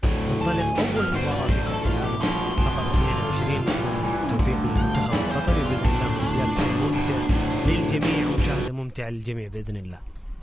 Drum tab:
HH |o-o-o-o-|o-o-o-o-|o-o-o-o-|
SD |--o---o-|--o---o-|--o---o-|
BD |o---oo-o|o---oo-o|o---oo-o|